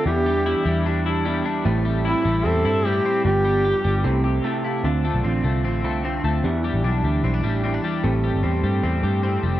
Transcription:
<<
  \new Staff \with { instrumentName = "Duduk" } { \time 4/4 \key d \dorian \tempo 4 = 150 g'2 r2 | r4 e'4 a'4 g'4 | g'2. r4 | r1 |
r1 | r1 | }
  \new Staff \with { instrumentName = "Synth keys" } { \time 4/4 \key d \dorian << { r1 | r1 | r2. a''8 f''8 | r1 |
r1 | r1 | } \\ { <b d' e' g'>1 | <a c' e' g'>1 | <b d' f' g'>2 <a c' e' g'>2 | <c' d' f'>1 |
<d' e' g'>1 | <c' g' a'>1 | } >> }
  \new Staff \with { instrumentName = "Clean electric guitar" } { \time 4/4 \key d \dorian e,8 g8 e'8 g8 d'8 e'8 g8 d'8 | a,8 g8 e'8 g8 c'8 e'8 g8 c'8 | g,8 g8 g'8 g8 c8 g'8 a8 e'8 | d8 a8 c'8 a8 c'8 a8 c'8 a8 |
e,8 g8 d'8 g8 c'16 d'16 g8 c'16 d'16 g8 | a,8 g8 c'8 g8 c'8 g8 c'8 g8 | }
  \new Staff \with { instrumentName = "Clean electric guitar" } { \time 4/4 \key d \dorian <e, b, e g d' e'>8 <e g d' e'>8 <e, b, e g d' e'>8 <e g d' e'>8 <e g d' e'>8 <e g d' e'>8 <e, b, e g d' e'>8 <e g d' e'>8 | <a, e g c' e'>8 <g c' e'>8 <a, e g c' e'>8 <g c' e'>8 <e g c' e'>8 <g c' e'>8 <a, e g c' e'>8 <g c' e'>8 | <g, d f g b g'>8 <f g b g'>8 <g, d f g b g'>8 <f g b g'>8 <e a e' g'>8 <a e' g'>8 <c e a e' g'>8 <a e' g'>8 | <d a c' f'>8 <a c' f'>8 <d a c' f'>8 <a c' f'>8 <d a c' f'>8 <a c' f'>8 <d a c' f'>8 <a c' f'>8 |
<e, b, e g d' e'>8 <e g d' e'>8 <e, b, e g d' e'>8 <e g d' e'>8 <e g d' e'>8 <e g d' e'>8 <e, b, e g d' e'>8 <e g d' e'>8 | <a, e g c' g'>8 <g c' g'>8 <a, e g c' g'>8 <g c' g'>8 <e g c' g'>8 <g c' g'>8 <a, e g c' g'>8 <g c' g'>8 | }
  \new Staff \with { instrumentName = "Picked electric bass" } { \clef bass \time 4/4 \key d \dorian e,4~ e,16 r16 e,2 r8 | a,,4~ a,,16 r16 a,,8 e,8 g,4 r8 | g,,4~ g,,16 r16 g,,8 c,4 r4 | d,8. b,,16 a,,8 c,8 a,,8 c,4 d,8 |
e,8. a,,16 b,,8 d,8 b,,8 a,,4 r8 | a,,8. g,,16 e,8 g,8 e,8 g,4 f,,8 | }
>>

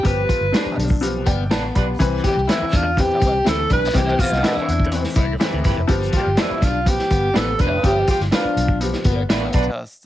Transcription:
<<
  \new Staff \with { instrumentName = "Tenor saxophone" } { \time 4/4 \key g \mixolydian \tempo 4 = 123 b'4. r2 r8 | r8 g'8 e'8 f'8 g'4 a'8 b'8 | g'8 f'8 e'4 r2 | r8 g'8 e'8 f'8 g'4 a'8 b'8 |
g'8 g'8 f'4 r2 | }
  \new Staff \with { instrumentName = "Clean electric guitar" } { \time 4/4 \key g \mixolydian r4 <d' f' b'>8 r4. <d' f' b'>8 <d' f' b'>8 | r4 <e' g' b'>8 r4. <e' g' b'>8 <e' g' b'>8 | r4 <e' g' b'>8 r4. <e' g' b'>8 <e' g' b'>8 | r4 <d' f' b'>8 r4. <d' f' b'>8 <d' f' b'>8 |
r4 <d' f' b'>8 r4. <d' f' b'>8 <d' f' b'>8 | }
  \new Staff \with { instrumentName = "Clean electric guitar" } { \time 4/4 \key g \mixolydian g'8 f'8 d'4 r8 b8 b4 | r8 g'8 e'8 d'8 r8 c'8 c'8 d'8 | c'8 b8 d'4 r8 e'8 e'4 | r8 f'8 e'8 d'8 r8 b8 b8 d'8 |
g'8 f'8 d'4 r8 b8 b4 | }
  \new Staff \with { instrumentName = "Upright piano" } { \time 4/4 \key g \mixolydian r2 r8 <d'' g''>8 <b' a''>8 <g' b''>8~ | <g' b''>8 r2. r8 | r1 | r1 |
r2 r8 b'8 e''8 d''8 | }
  \new Staff \with { instrumentName = "Upright piano" } { \time 4/4 \key g \mixolydian <f b g'>8 r8 <f b g'>8 r8 <f b g'>8 r4. | <e c' b'>8 r8 <e c' b'>8 r8 <e c' b'>8 r8 <e c' b'>8 r8 | <e c' g'>8 r8 <e c' b'>8 r8 <e c' b'>8 r8 <e c' b'>8 r8 | <f b g'>8 r8 <f b g'>8 r8 <f b g'>8 r8 <f b g'>8 r8 |
<f b g'>8 r8 <f b d'>8 r8 <f b g'>8 r4. | }
  \new Staff \with { instrumentName = "Fingered electric bass" } { \clef bass \time 4/4 \key g \mixolydian g,,8 r16 g,,16 r8 b,,4 g,,8 a,,8 b,,8 | c,8 r16 c,16 r8 e,4 c,8 d,8 b,,8 | c,8 r16 c,16 r8 e,4 c,8 r16 d,16 g,,16 f,,16 | g,,8 r16 g,,16 r8 b,,4 g,,8 a,,8 f,,8 |
g,,8 r16 g,,16 r8 b,,4 g,,8 a,,8 b,,8 | }
  \new DrumStaff \with { instrumentName = "Drums" } \drummode { \time 4/4 <hh bd>8 <hh bd>8 <hh sn>8 hh16 bd16 hh8 <hh bd>8 <hh sn>8 <hh bd>8 | <hh bd>8 <hh bd>8 <hh sn>8 <hh bd sn>8 <hh bd>8 <hh bd>8 <hh sn>8 <hh bd>8 | <hh bd>8 <hh bd>16 sn16 <hh sn>8 hh16 bd16 hh16 sn16 <hh bd>8 <hh sn>8 <hh bd>8 | <hh bd>8 <hh bd>8 <hh sn>8 <hh bd sn>8 <hh bd>16 sn16 <hh bd>8 <hh sn>8 <hh bd>8 |
<hh bd>8 <hh bd>16 sn16 <hh sn>8 hh16 bd16 hh16 sn16 <hh bd>8 <hh sn>8 <hh bd>8 | }
>>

